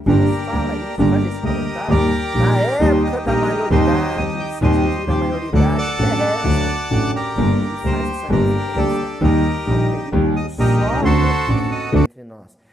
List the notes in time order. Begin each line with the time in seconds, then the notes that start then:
0.07 G1 G2 D3 G3 A#3 D4 G4 A#4
0.52 D2 D3 G3 A#3 G4
0.98 G1 G2 D3 G3 A#3 G4 A#4 D5
1.43 D2 D3 G3 A#3 G4 A#4 D#5
1.88 D#2 D#3 G3 A#3 G4 A#4 D5
2.34 A#1 A#2 D#3 G3 A#3 G4
2.79 D#2 D#3 G3 A#3 D#4 G4 C5
3.04 D#5
3.25 A#1 A#2 D#3 G3 A#3 D#4 G4 A#4
3.71 D#2 D#3 G3 C4 D#4 G4 C5
4.16 D#2 D#3 G3 C4 G4 D#5
4.40 G5
4.61 D#2 D#3 G3 C4 G4 C5 D#5
5.07 D#2 D#3 G3 C4 G4 D5
5.32 D#5
5.52 D2 D3 F#3 A3 F#4 A4 D5 F#5
5.78 D5 F#5 A5
5.98 A1 A2 D3 F#3 A3 F#4
6.44 D2 D3 F#3 A3 F#4
6.90 A1 A2 D3 F#3 A3 F#4
7.16 G4 A#4 D5
7.37 G1 G2 D3 G3 A#3 G4
7.83 D2 D3 G3 A#3 G4 C5
8.29 G1 G2 D3 G3 A#3 D4 G4 A#4
8.75 D2 D3 G3 A#3 D4 G4 A4
9.21 D#2 D#3 G3 A#3 D#4 G4 A#4
9.66 A#1 A#2 D#3 G3 A#3 G4
10.12 D#2 D#3 G3 A#3 G4
10.36 D#5
10.58 A#1 A#2 D#3 G3 A#3 D#4 G4 A#4
10.80 C2
10.87 B1
10.91 C2
10.98 C#2
11.02 D2 D3 A3 C4 F#4 A4 C5
11.47 A1 A2 D3 A3 C4 F#4 D5
11.72 D#5
11.92 D2 D3 A3 C4 F#4 A4 D5